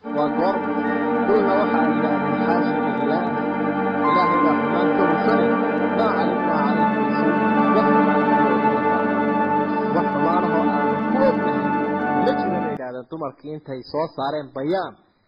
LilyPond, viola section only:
\new Staff \with { instrumentName = "Viola section" } { \time 4/4 \key g \minor \tempo 4 = 76 <bes d'>1 | <bes d'>1 | <a d'>1 | <a d'>2.~ <a d'>8. r16 | }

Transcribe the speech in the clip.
waa goorma. Qulna waxa ay yidhaahdeen xaasha lilaah ilaahay baa xumaan ka hufane maa calimnaa calayhi min suu'in. Wax xumaana kuma ogin ninkaa. Wax xumaanahoo aanu ku ognahay ma jira bay yidhahdeen dumarkii intay soo saareen bayaan